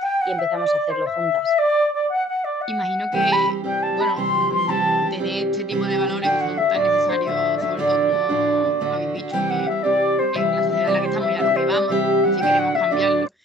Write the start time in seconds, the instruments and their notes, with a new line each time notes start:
0.03 flute G5, accordion G5
0.21 flute F#5
0.38 accordion E5, flute E5
0.54 flute D5, accordion D5
0.90 accordion C5, flute C5
1.06 flute E5, accordion E5
1.42 flute E5
1.58 accordion D5, flute D5
1.93 accordion D5, flute D5
2.10 accordion F#5, flute F#5
2.28 accordion F#5, flute F#5
2.44 accordion D5, flute D5
2.61 accordion F#5, flute F#5
3.12 steel-string acoustic guitar C3 E3 G3 C4 G4, flute G5, accordion G5
3.32 flute B5, accordion B5
3.47 steel-string acoustic guitar E3 G3 C4 G4
3.64 steel-string acoustic guitar C3 E3 G3 C4 G4, accordion G5, flute G5
3.83 flute A5, accordion A5
3.99 steel-string acoustic guitar G3 C4 G4, flute B5
4.16 steel-string acoustic guitar C3 E3 G3 C4 G4, accordion C6, flute C6
4.50 steel-string acoustic guitar E3 G3 C4 G4, accordion C6, flute C6
4.67 steel-string acoustic guitar C3 E3 G3 C4 G4, accordion A5, flute A5
4.90 accordion A5
5.02 steel-string acoustic guitar E3 G3 C4 G4
5.19 steel-string acoustic guitar C3 E3 G3 C4 G4
5.54 steel-string acoustic guitar G3 C4 G4
5.71 steel-string acoustic guitar C3 E3 G3 C4 G4
6.06 steel-string acoustic guitar E3 G3 C4 G4
6.23 steel-string acoustic guitar D2 A2 D3 A3 D4 F#4, accordion G5, flute G5
6.41 accordion F#5, flute F#5
6.58 steel-string acoustic guitar D3 A3 D4 F#4, flute E5, accordion E5
6.74 steel-string acoustic guitar D2 A2 D3 A3 D4 F#4, accordion D5, flute E5
6.78 flute D5
7.09 steel-string acoustic guitar D3 A3 D4 F#4, flute C5, accordion C5
7.25 steel-string acoustic guitar D2 A2 D3 A3 D4 F#4, flute E5, accordion E5
7.57 steel-string acoustic guitar D3, flute D5
7.61 steel-string acoustic guitar A3 D4 F#4, flute E5, accordion E5
7.77 steel-string acoustic guitar D2 A2 D3 A3 D4 F#4, flute D5, accordion D5
8.12 steel-string acoustic guitar D3 A3 D4 F#4
8.29 steel-string acoustic guitar D2 A2 D3 A3 D4 F#4
8.64 steel-string acoustic guitar D3 A3 D4 F#4
8.80 steel-string acoustic guitar D2 A2 D3 A3 D4 F#4
9.15 steel-string acoustic guitar D3 A3 D4 F#4
9.32 steel-string acoustic guitar C3 E3 G3 C4 G4, flute G5, accordion G5
9.50 flute F#5, accordion F#5
9.67 steel-string acoustic guitar E3 G3 C4, flute E5, accordion E5
9.71 steel-string acoustic guitar G4
9.83 steel-string acoustic guitar C3 E3 G3 C4 G4, flute D5, accordion D5
10.18 steel-string acoustic guitar G3 C4 G4, flute C5, accordion C5
10.35 steel-string acoustic guitar C3 E3 G3 C4 G4, flute E5, accordion E5
10.70 steel-string acoustic guitar E3 G3 C4 G4, accordion E5, flute E5
10.87 steel-string acoustic guitar C3 E3 G3 C4 G4, accordion D5, flute D5
11.05 flute C5, accordion C5
11.20 steel-string acoustic guitar E3 G3 C4, accordion E5, flute E5
11.25 steel-string acoustic guitar G4
11.38 steel-string acoustic guitar C3 E3 G3 C4 G4, accordion E5, flute E5 F#5
11.56 flute C5
11.72 steel-string acoustic guitar C4 G4, flute D5, accordion D5
11.76 steel-string acoustic guitar G3
11.87 steel-string acoustic guitar C3 E3 G3 C4, accordion E5, flute E5
11.92 steel-string acoustic guitar G4
12.24 steel-string acoustic guitar E3 G3 C4 G4, accordion F#5, flute F#5
12.40 steel-string acoustic guitar D2 A2 D3 A3 D4 F#4, flute G5, accordion G5
12.58 accordion F#5, flute F#5
12.75 steel-string acoustic guitar D3 A3 D4 F#4, flute E5, accordion E5
12.91 steel-string acoustic guitar D2 A2 D3 A3 D4 F#4, accordion D5, flute D5
13.25 steel-string acoustic guitar F#4, accordion C5